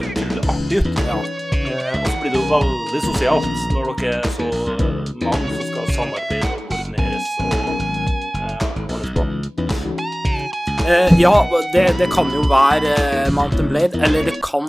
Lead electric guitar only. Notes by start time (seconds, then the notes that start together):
Already playing: B4
0.99 C#5
1.54 C#5
1.81 E5
2.08 F#5
2.35 G#5
2.62 A#5
5.35 C#5
5.90 C#5
6.17 E5
6.45 F#5
6.72 F#5
6.99 G#5
9.99 A#5
10.53 G#5
11.35 F#5
11.90 B5
14.08 C#5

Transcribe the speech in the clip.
utrolig artig ut. ja. Eh, og så blir det jo veldig sosialt når dere er så mange som skal samarbeide og koordineres og eh, ordnes på. Eh, ja, det, det kan jo være uh, Mountain Blade, eller det kan